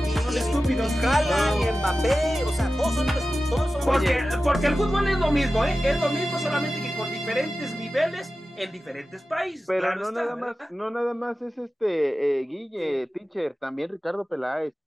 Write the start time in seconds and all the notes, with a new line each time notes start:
Already playing: C2 C3 D#3 G3 D#4 D#5
0.03 D#4, shaker
0.16 kick, clap, shaker
0.28 D#4, shaker
0.40 F4, shaker
0.53 shaker
0.64 C4 D#5, kick, shaker
0.77 shaker
0.89 A#3, shaker
1.01 C4, shaker
1.13 kick, clap, shaker
1.26 F4, shaker
1.38 D#4, shaker
1.51 shaker
1.62 F4 G5, kick, shaker
1.75 shaker
1.86 F4, shaker
1.98 D#4, shaker
2.11 kick, clap, shaker
2.23 D#4, shaker
2.35 F4 F5, shaker
2.47 shaker
2.59 C4 D#5, kick, shaker
2.72 shaker
2.84 A#3, shaker
2.96 C4, shaker
3.08 kick, clap, shaker
3.20 F4, shaker
3.33 D#4, shaker
3.45 shaker
3.56 F4, kick, shaker
3.69 shaker
3.82 F4, shaker
3.94 D#4, shaker
4.06 kick, clap, shaker
4.18 D#4, shaker
4.30 F4, shaker
4.43 shaker
4.54 F1 C3 F3 G#3 F4 F5, snare, open hi-hat
4.58 G#3
4.63 C4
4.67 F4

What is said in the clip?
Y, son estúpidos. Y Haaland, y Mbappé, o sea, todos son, son, son porque, porque, el fútbol es lo mismo, ¿eh? Es lo mismo, solamente que con diferentes niveles en diferentes países. Pero no, nada más, no nada más es este eh, Guille, teacher, también Ricardo Peláez.